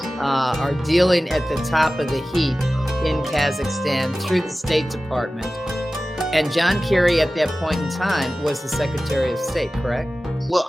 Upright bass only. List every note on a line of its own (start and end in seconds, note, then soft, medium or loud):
0.00 0.23 D2 medium
0.53 1.07 D#2 loud
1.30 1.48 A#1 medium
1.56 1.74 A#1 loud
1.82 2.05 A1 medium
2.08 2.31 A#1 medium
2.33 2.56 C2 medium
2.59 3.13 C2 loud
3.37 3.54 G2 medium
3.62 4.33 G2 loud
4.64 5.18 D2 loud
5.41 5.59 A1 medium
5.67 6.38 A1 medium
6.70 7.23 A#1 loud
7.45 7.63 F2 medium
7.70 8.42 F2 medium
8.72 9.25 D#2 loud
9.49 9.66 A#1 medium
9.74 9.91 A#1 medium
9.98 10.21 A#1 medium
10.24 10.47 C2 medium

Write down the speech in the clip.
uh, are dealing at the top of the heap in Kazakhstan through the State Department. And John Kerry, at that point in time, was the Secretary of State, correct? Well,